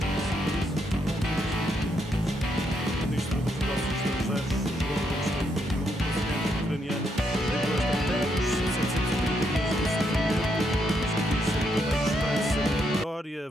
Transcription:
<<
  \new Staff \with { instrumentName = "Lead electric guitar" } { \time 4/4 \key a \lydian \tempo 4 = 202 r1 | r1 | r1 | r1 |
r1 | r1 | d''8 a'8 d''8 a'8 d''8 a'8 d''8 a'8 | fis'4 r2. |
e''8 a'8 e''8 a'8 e''8 a'8 e''8 a'8 | a'4 r2 a'8 b'8 | d''8 e''4. d''8 b'8 fis'4 | }
  \new Staff \with { instrumentName = "Distorted electric guitar" } { \clef bass \time 4/4 \key a \lydian <g, d g>4 <g, d g>4 <g, d>8 r8 <g, d>8 r8 | <a, e a>4 <a, e a>4 <a, e>8 r8 <a, e>8 r8 | <e, b, e>4 <e, b, e>4 <e, b,>8 r8 <e, b,>8 r8 | <c g c'>4 <c g c'>4 <c g>8 r8 <c g>8 r8 |
<g, d g>4 <g, d g>4 <g, d>8 r8 <g, d>8 r8 | <a, e a>4 <a, e a>4 <a, e>8 r8 <a, e>8 r8 | <b, fis b>4 <b, fis b>4 <b, fis b>4 <b, fis b>4 | <b, fis b>4 <b, fis b>4 <b, fis b>4 <b, fis b>4 |
<a, e a>4 <a, e a>4 <a, e a>4 <a, e a>4 | <a, e a>4 <a, e a>4 <a, e a>4 <a, e a>8 r8 | <d a d'>4 <d a d'>4 <d a d'>4 <d a d'>4 | }
  \new Staff \with { instrumentName = "Picked electric bass" } { \clef bass \time 4/4 \key a \lydian g,,8 g,,8 g,,8 g,,8 e,8 g,,8 g,,8 a,,8 | a,,8 a,,8 a,,8 a,,8 fis,8 a,,8 a,,8 cis,8 | e,,8 e,,8 e,,8 e,,8 cis,8 e,,8 e,,8 c,8 | c,8 c,8 c,8 c,8 a,8 c,8 c,8 e,8 |
g,,8 g,,8 g,,8 g,,8 e,8 g,,8 g,,8 a,,8 | a,,8 a,,8 a,,8 a,,8 r2 | b,,8 b,,8 b,,8 b,,8 b,,8 b,,8 b,,8 fis,,8 | b,,8 b,,8 b,,8 b,,8 b,,8 b,,8 b,,8 fis,,8 |
a,,8 a,,8 a,,8 a,,8 a,,8 a,,8 a,,8 e,,8 | a,,8 a,,8 a,,8 a,,8 a,,8 a,,8 a,,8 d,8 | d,8 d,8 d,8 d,8 d,8 d,8 d,8 a,,8 | }
  \new DrumStaff \with { instrumentName = "Drums" } \drummode { \time 4/4 <hho bd>8 sn16 bd16 <hho bd>8 sn16 bd16 <hho bd>8 sn8 <hho bd>8 sn8 | <hho bd>8 sn16 bd16 <hho bd>8 sn16 bd16 <hho bd>8 sn8 <hho bd>8 sn8 | <hho bd>8 sn16 bd16 <hho bd>8 sn16 bd16 <hho bd>8 sn8 <hho bd>8 sn8 | <hho bd>8 sn16 bd16 <hho bd>8 sn16 bd16 <hho bd>8 sn8 <hho bd>8 sn8 |
<hho bd>8 sn16 bd16 <hho bd>8 sn16 bd16 <hho bd>8 sn8 <hho bd>8 sn8 | <hho bd>8 sn16 bd16 <hho bd>8 sn16 bd16 r4 sn8 sn8 | <cymc bd>8 sn16 bd16 <bd cymr>8 sn8 <bd cymr>8 sn16 bd16 <bd cymr>8 sn8 | <bd cymr>8 sn16 bd16 <bd cymr>8 sn8 <bd cymr>8 sn16 bd16 <bd cymr>8 sn8 |
<bd cymr>8 sn16 bd16 <bd cymr>8 sn8 <bd cymr>8 sn16 bd16 <bd cymr>8 sn8 | <bd cymr>8 sn16 bd16 <bd cymr>8 sn8 <bd cymr>8 sn16 bd16 <bd cymr>8 sn8 | <cymc bd>8 sn16 bd16 <bd cymr>8 sn8 <bd cymr>8 sn16 bd16 <bd cymr>8 sn8 | }
>>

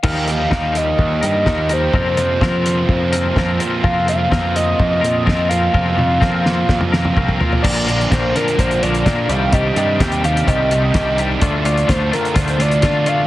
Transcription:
<<
  \new Staff \with { instrumentName = "Analog synth lead" } { \time 4/4 \key f \mixolydian \tempo 4 = 127 f''8 f''4 ees''2 c''8~ | c''2.~ c''8 r8 | f''8 f''4 ees''2 f''8~ | f''2.~ f''8 r8 |
d''8 d''8 c''8 bes'8 c''8 d''4 f''8 | ees''4 g''8 f''8 ees''4. r8 | d''8 d''8 c''8 bes'8 c''8 d''4 f''8 | }
  \new Staff \with { instrumentName = "Clean electric guitar" } { \time 4/4 \key f \mixolydian <ees f g ees' bes'>4 <ees f g ees' bes'>4. <g ees' bes'>8 <f g ees' bes'>8 <g ees' bes'>8 | <f c' f' bes'>4 <f c' f' bes'>4. <c' f' bes'>8 <f c' f' bes'>8 <c' f' bes'>8 | <f c' f' bes'>4 <f c' f' bes'>4. <c' f' bes'>8 <f c' f' bes'>8 <c' f' bes'>8 | <f c' f' bes'>4 <f c' f' bes'>4. <c' f' bes'>8 <f c' f' bes'>8 <c' f' bes'>8 |
<bes, d f bes d' bes'>8 <bes, d f bes d' bes'>8 <bes, d f bes d' bes'>8 <bes, d f bes d' bes'>8 <bes, d f bes d' bes'>8 <bes, d f bes d' bes'>8 <bes, d f bes d' bes'>8 <c ees g d' g'>8 | <c ees g d' g'>8 <c ees g d' g'>8 <c ees g d' g'>8 <c ees g d' g'>8 <c ees g d' g'>8 <c ees g d' g'>8 <c ees g d' g'>8 <c ees g d' g'>8 | <d a d' f'>8 <d a d' f'>8 <d a d' f'>8 <d a d' f'>8 <d a d' f'>8 <d a d' f'>8 <d a d' f'>8 <d a d' f'>8 | }
  \new Staff \with { instrumentName = "Distorted electric guitar" } { \time 4/4 \key f \mixolydian <ees bes ees' g'>8 <bes ees' g'>8 <ees bes ees' g'>4. <bes ees' g'>8 <ees bes ees' g'>8 <bes ees' g'>8 | <f, c f bes c' f'>8 <f bes c' f'>8 <f, c f bes c' f'>4. <f bes c' f'>8 <f bes c' f'>8 <f bes c' f'>8 | <f, c f bes c' f'>8 <f bes c' f'>8 <f, c f bes c' f'>4. <f bes c' f'>8 <f bes c' f'>8 <f bes c' f'>8 | <f, c f bes c' f'>8 <f bes c' f'>8 <f, c f bes c' f'>4. <f bes c' f'>8 <f bes c' f'>8 <f bes c' f'>8 |
<bes, d bes d' f'>8 <bes, d bes d' f'>8 <bes, d bes d' f'>8 <bes, d bes d' f'>8 <bes, d bes d' f'>8 <bes, d bes d' f'>8 <bes, d bes d' f'>8 <c ees g c' g'>8 | <c ees g c' g'>8 <c ees g c' g'>8 <c ees g c' g'>8 <c ees g c' g'>8 <c ees g c' g'>8 <c ees g c' g'>8 <c ees g c' g'>8 <c ees g c' g'>8 | <d a d' f'>8 <d a d' f'>8 <d a d' f'>8 <d a d' f'>8 <d a d' f'>8 <d a d' f'>8 <d a d' f'>8 <d a d' f'>8 | }
  \new Staff \with { instrumentName = "Picked electric bass" } { \clef bass \time 4/4 \key f \mixolydian ees,4 ees,4 ees,8 g,8 ees,4 | f,8 f,8 f,4 f,4 f,8 r8 | f,4 f,4 f,8 bes,8 f,4 | f,8 f,8 f,4 f,4 c,8 r8 |
bes,,4 bes,,8 r8 bes,,8 bes,,8 bes,8 c,8~ | c,8 g,8 ees,4 c,4 c,4 | d,4 d,8 r8 d,8 d,8 d4 | }
  \new DrumStaff \with { instrumentName = "Drums" } \drummode { \time 4/4 <cymc bd>8 hh8 <bd sn>8 hh8 bd8 hh8 <bd sn>8 hh8 | bd8 hh8 <bd sn>8 <hh sn>8 bd8 hh8 <bd sn>8 hh8 | bd8 hh8 <bd sn>8 hh8 bd8 hh8 <bd sn>8 hh8 | bd8 tommh8 <bd sn>8 sn8 <bd sn>16 toml16 sn16 toml16 bd16 bd16 tomfh16 tomfh16 |
<cymc bd>8 hh16 hh16 <hh bd sn>8 <hh sn>16 hh16 <hh bd>16 hh16 hh16 hh16 <hh bd sn>8 hh8 | <hh bd>8 hh8 <hh bd sn>16 hh16 hh16 hh16 <hh bd>8 hh8 <hh bd sn>8 hh8 | <hh bd>8 hh16 hh16 <hh bd sn>8 <hh sn>16 hh16 <hh bd>16 hh16 hh16 hh16 <hh bd sn>8 hh8 | }
>>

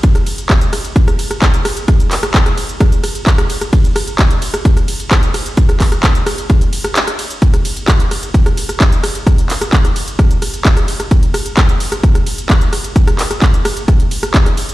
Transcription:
\new DrumStaff \with { instrumentName = "Drums" } \drummode { \time 4/4 \tempo 4 = 130 <hh bd cymr>16 <hh ss>16 <hho cymr>16 hh16 <hc hh bd cymr ss>16 hh16 <hho cymr ss>16 hh16 <hh bd cymr>16 <hh ss>16 <hho cymr>16 <hh ss>16 <hc hh bd cymr>16 hh16 <hho cymr ss>16 hh16 | <hh bd cymr ss>16 hh16 <hc hho cymr>16 <hh ss>16 <hc hh bd cymr>16 <hh ss>16 <hho cymr>16 hh16 <hh bd cymr ss>16 hh16 <hho cymr ss>16 hh16 <hc hh bd cymr>16 <hh ss>16 <hho cymr>16 <hh ss>16 | <hh bd cymr>16 hh16 <hho cymr ss>16 hh16 <hc hh bd cymr ss>16 hh16 <hho cymr>16 <hh ss>16 <hh bd cymr>16 <hh ss>16 <hho cymr>16 hh16 <hc hh bd cymr ss>16 hh16 <hho cymr ss>16 hh16 | <hh bd cymr>16 <hh ss>16 <hc hho bd cymr>16 <hh ss>16 <hc hh bd cymr>16 hh16 <hho cymr ss>16 hh16 <hh bd cymr ss>16 hh16 <hho cymr>16 <hh ss>16 <hc hh cymr>16 <hh ss>16 <hho cymr>16 hh16 |
<hh bd cymr>16 <hh ss>16 <hho cymr>16 hh16 <hc hh bd cymr ss>16 hh16 <hho cymr ss>16 hh16 <hh bd cymr>16 <hh ss>16 <hho cymr>16 <hh ss>16 <hc hh bd cymr>16 hh16 <hho cymr ss>16 hh16 | <hh bd cymr ss>16 hh16 <hc hho cymr>16 <hh ss>16 <hc hh bd>16 <hh ss>16 <hho cymr>16 hh16 <hh bd cymr ss>16 hh16 <hho cymr ss>16 hh16 <hc hh bd cymr>16 <hh ss>16 <hho cymr>16 <hh ss>16 | <hh bd cymr>16 hh16 <hho cymr ss>16 hh16 <hc hh bd cymr ss>16 hh16 <hho cymr>16 <hh ss>16 <hh bd cymr>16 <hh ss>16 <hho cymr>16 hh16 <hc hh bd cymr ss>16 hh16 <hho cymr ss>16 hh16 | <hh bd cymr>16 <hh ss>16 <hc hho cymr>16 <hh ss>16 <hc hh bd cymr>16 hh16 <hho cymr ss>16 hh16 <hh bd cymr ss>16 hh16 <hho cymr>16 <hh ss>16 <hc hh bd cymr>16 <hh ss>16 <hho cymr>16 hh16 | }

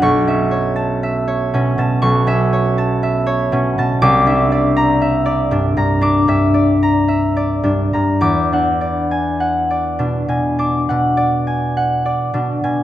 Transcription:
<<
  \new Staff \with { instrumentName = "Harp" } { \time 4/4 \key a \mixolydian \tempo 4 = 59 << { cis'''1 | \key e \minor d'''1 | d'''1 | } \\ { cis''16 e''16 cis''16 a''16 e''16 cis''16 b,16 a''16 cis'''16 e''16 cis''16 a''16 e''16 cis''16 b,16 a''16 | r16 e''16 d''16 bes''16 e''16 d''16 g,16 bes''16 d'''16 e''16 d''16 bes''16 e''16 d''16 g,16 bes''16 | r16 fis''16 d''16 gis''16 fis''16 d''16 b,16 gis''16 d'''16 fis''16 d''16 gis''16 fis''16 d''16 b,16 gis''16 | } >> }
  \new Staff \with { instrumentName = "Harp" } { \clef bass \time 4/4 \key a \mixolydian b,,16 cis'4~ cis'16 cis'16 b,16 b,,16 cis'4~ cis'16 cis'16 b,16 | \key e \minor c,16 d'4~ d'16 d'16 g,16 d'16 g,4~ g,16 d'16 g,16 | e,16 d'4~ d'16 d'16 b,16 d'16 b,4~ b,16 d'16 b,16 | }
>>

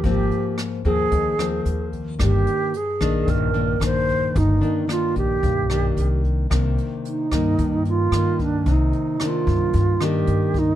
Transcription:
<<
  \new Staff \with { instrumentName = "Alto flute" } { \time 4/4 \key c \minor \tempo 4 = 111 g'4 r8 aes'2 r8 | g'4 aes'4 bes'4 c''4 | ees'4 f'8 g'2 r8 | r4 ees'4. f'4 d'8 |
ees'4 f'4. g'4 ees'8 | }
  \new Staff \with { instrumentName = "Nylon-string guitar" } { \time 4/4 \key c \minor << { <f bes c'>4. <f bes c'>4 <f bes c'>4. | <ees bes d'>4 r8 <ees bes d'>4 <ees bes d'>8 <ees bes d'>4~ | <ees bes d'>8 <ees bes d'>8 <ees bes d'>4. <ees bes d'>4. | <ees bes d'>4. <ees bes>4. <ees bes>4~ |
<ees bes>4 <ees bes d'>4. <ees bes d'>4. | } \\ { aes,2 ees2 | g,2 g,2 | g,2 g,4 r4 | c2 g,2 |
c2 g,2 | } >> }
  \new Staff \with { instrumentName = "Upright bass" } { \clef bass \time 4/4 \key c \minor aes,,8 r4 ees,8 ees,4 ees,4 | g,,8 r4 bes,,8 bes,,4 bes,,4 | g,,8 r4 bes,,8 b,,4 c,4 | c,8 r4 g,8 g,4 g,4 |
c,8 r4 g,8 g,4 g,4 | }
  \new DrumStaff \with { instrumentName = "Drums" } \drummode { \time 4/4 <hh bd>8 hh8 <hh ss>8 <hh bd>8 <hh bd>8 <hh ss>8 hh8 <hh bd>8 | <hh bd ss>8 hh8 hh8 <hh bd ss>8 <hh bd>8 hh8 <hh ss>8 <hh bd>8 | <hh bd>8 hh8 <hh ss>8 <hh bd>8 <hh bd>8 <hh ss>8 hh8 <hh bd>8 | <hh bd ss>8 hh8 hh8 <hh bd ss>8 <hh bd>8 hh8 <hh ss>8 <hh bd>8 |
<hh bd>8 hh8 <hh ss>8 <hh bd>8 <hh bd>8 <hh ss>8 hh8 <hh bd>8 | }
>>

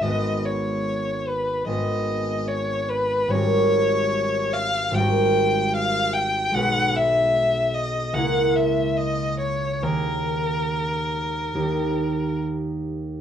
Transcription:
<<
  \new Staff \with { instrumentName = "Violin" } { \time 4/4 \key gis \minor \tempo 4 = 73 dis''8 cis''4 b'8 dis''4 cis''8 b'8 | cis''4. eis''8 g''4 eis''8 g''8 | fis''8 e''4 dis''8 fis''8 e''8 dis''8 cis''8 | ais'2. r4 | }
  \new Staff \with { instrumentName = "Harp" } { \time 4/4 \key gis \minor <gis,, gis b b'>2 <gis,, gis b b'>2 | <gis,, g cis' bes'>2 <gis,, g cis' bes'>2 | <b,, gis dis' b'>2 <cis, ais e' ais'>2 | <dis, ais dis' gis'>2 <dis, ais dis' g'>2 | }
>>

